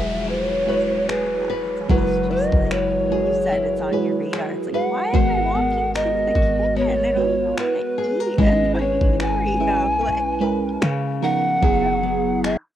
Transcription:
Already playing: E1 F#3 G#3 E4 F#4 G#4 B4 E5, downlifter
0.28 E4 C5
0.45 C#5
0.67 G#3 E4 F#4 B4 C#5
1.09 G#4 B4, finger snap
1.50 B4
1.89 F#1 F#3 G#3 E4 F#4 A#4 B4, kick
1.98 B4
2.31 E4 D#5
2.52 F#1, kick
2.71 B4 C#5, finger snap
3.10 G#3 E4 F#4 G#4
3.52 E4
3.91 G#3 E4 F#4 G#4 B4
4.33 G#4, finger snap
4.72 G#3 E4 F#4 G#4 B4 F#5
5.13 G#1 G#3 B3 F#4 A#4, kick
5.55 B3
5.95 A#4 D#5, finger snap
6.35 G#1 F#4, kick
6.76 B3 C#5
7.16 G#3 B3 F#4 B4
7.57 F#4 B4, finger snap
7.98 G#4
8.20 A#4
8.37 G#1 G#3 C#4 E4 B4 D#5, kick
8.75 C5
8.79 C#4 C#5
9.01 G#1, kick
9.20 B4 G#5, finger snap
9.59 G#3 C#4 E4 B4
9.82 B1
10.01 C#4
10.40 G#3 C#4 E4 A#4 B4
10.82 C#3, finger snap
11.21 F3 B3 D#4 A#4 F#5
11.62 F#1 F#3 B3 E4 G#4, kick
12.03 B3
12.44 G#4 E5, finger snap

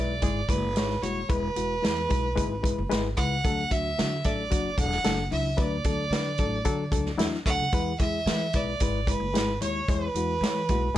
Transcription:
Already playing: B1 G#3 E4 B4 D5
0.22 G#1 G#3 E4 G#4, kick, closed hi-hat
0.48 F#1 G#3 E4 B4 D5, kick, closed hi-hat
0.75 G#1 G#3 E4 C#5, snare, closed hi-hat
0.90 snare
1.02 D#1 G#3 E4 F#4 C#5, closed hi-hat
1.29 E1 G#3 E4 B4, kick, closed hi-hat
1.56 E1 G#3 E4 F#4, closed hi-hat
1.82 E2 G#3 E4 B4, snare, closed hi-hat
2.09 B1 G#3 E4 B4, kick, closed hi-hat
2.35 G#1 G#3 E4 B4, kick, closed hi-hat
2.63 G#3 E4 B4, kick, closed hi-hat
2.78 F#1
2.89 G#1 G#3 E4 B4, snare, closed hi-hat
3.17 C#2 G#3 E4 B4 F#5, kick, closed hi-hat
3.44 D2 F#3 D4 A4, kick, closed hi-hat
3.70 D2 F#3 D4 F#4 E5, kick, closed hi-hat
3.98 D3 F#3 D4 F#4, snare, closed hi-hat
4.24 A1 F#3 D4 A4 D5, kick, closed hi-hat
4.51 F#1 F#3 D4 F#4, kick, closed hi-hat
4.77 E1 F#3 D4 A4 F#5, kick, closed hi-hat
4.92 snare
5.04 F#1 F#3 D4 A4, snare, closed hi-hat
5.31 C#2 F#3 D4 E4 E5, open hi-hat
5.57 D2 F#3 D4 B4 D5, kick, closed hi-hat
5.84 D2 F#3 D4 A4, kick, closed hi-hat
6.10 D3 F#3 D4 B4, snare, closed hi-hat
6.38 A1 F#3 D4 A4, kick, closed hi-hat
6.65 D3 F#3 D4 A4, kick, closed hi-hat
6.91 D2 F#3 D4 A4, kick, closed hi-hat
7.06 snare
7.17 E2 F#3 D4 E4, snare, closed hi-hat
7.34 snare
7.45 D2 F#3 D4 A4 F#5, kick, closed hi-hat
7.59 C#2
7.72 E2 G#3 E4 B4, kick, closed hi-hat
7.99 E2 G#3 E4 G#4 E5, kick, closed hi-hat
8.26 E3 G#3 E4 B4, snare, closed hi-hat
8.53 B1 G#3 E4 B4 D5, kick, closed hi-hat
8.80 G#1 G#3 E4 B4, kick, closed hi-hat
9.07 G#3 E4 B4, kick, closed hi-hat
9.20 F#1
9.33 G#1 G#3 E4 B4, snare, closed hi-hat
9.61 D#2 G#3 E4 C#5, closed hi-hat
9.88 E2 G#3 E4 B4 C#5, kick, closed hi-hat
10.14 E2 G#3 E4 F#4, closed hi-hat
10.41 E3 G#3 E4 C#5, snare, closed hi-hat
10.69 B1 G#3 E4 F#4, kick, closed hi-hat
10.95 G#3

